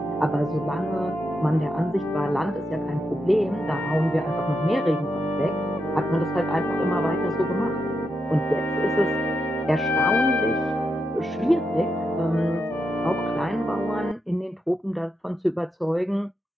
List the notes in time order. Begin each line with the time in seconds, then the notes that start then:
Already playing: A1 D3 F3 F4 G4
0.39 F3 F4
0.79 G3
1.17 C3 A3
1.56 A3
1.93 A#1 D3 G3 D4 G4
2.33 A4
2.72 D3 F3
3.10 C3
3.48 D3 F4 A#4
3.88 D#3
4.25 F3 D5
4.65 D3
5.01 G1 D3 G3 A#4 D5
5.41 F3
5.78 D#3 G3 G4 A#4
6.18 D3
6.56 D3 A#3 G4
6.93 A4
7.32 C3 A#3 A#4
8.08 D#2 D#3 C4 G4 A#4
9.65 D#3 C4 G4 G5
11.18 F2 D#3 A3 F4 F5
12.32 D#5
12.70 A#1 D3 A#3 F4 D5
13.47 D2 D3 A#3 F4 A#4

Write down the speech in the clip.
Aber solange man der Ansicht war, Land ist ja kein Problem, da hauen wir einfach noch mehr Regenwald weg, hat man das halt einfach immer weiter so gemacht. Und jetzt ist es erstaunlich schwierig, ähm, auch Kleinbauern in den Tropen davon zu überzeugen,